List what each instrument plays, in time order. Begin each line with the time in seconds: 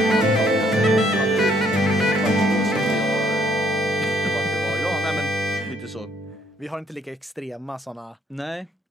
Already playing: bagpipes G2 G4, steel-string acoustic guitar D4
0.10 steel-string acoustic guitar G3 A3 B3 D4, bagpipes B4
0.21 steel-string acoustic guitar A2 E3 A3 C4 E4, bagpipes A4
0.35 steel-string acoustic guitar E3 A3 C4 E4, bagpipes G4
0.45 steel-string acoustic guitar E3 A3 C4 E4, bagpipes A4
0.60 steel-string acoustic guitar E3 A3 C4 E4
0.71 steel-string acoustic guitar D2 A2 D3 G3 A3 G4, bagpipes D5
0.84 bagpipes D5 E5
0.96 steel-string acoustic guitar D3 G3 A3 G4, bagpipes E5
1.11 steel-string acoustic guitar D3 G3 A3 G4, bagpipes D5
1.24 bagpipes D5
1.36 steel-string acoustic guitar D3 G3 A3 G4, bagpipes B4
1.47 steel-string acoustic guitar D3 G3 A3 G4, bagpipes A4
1.61 steel-string acoustic guitar D3 G3 A3 G4, bagpipes B4
1.65 bagpipes A4
1.73 steel-string acoustic guitar G2 D3 G3 A3 B3 D4, bagpipes G4
1.87 bagpipes G4 A4
1.99 steel-string acoustic guitar G3 A3 B3 D4, bagpipes B4
2.12 steel-string acoustic guitar G3 A3 B3 D4, bagpipes A4 D5
2.25 steel-string acoustic guitar G2 D3 G3 A3 B3 D4, bagpipes G4
2.39 steel-string acoustic guitar G3 A3 B3 D4
2.50 steel-string acoustic guitar G3 A3 B3 D4
2.65 steel-string acoustic guitar G3 A3 B3 D4
2.70 steel-string acoustic guitar G2, bagpipes A4
2.75 steel-string acoustic guitar D3 G3, bagpipes G4
2.83 steel-string acoustic guitar A3 B3
2.90 steel-string acoustic guitar D4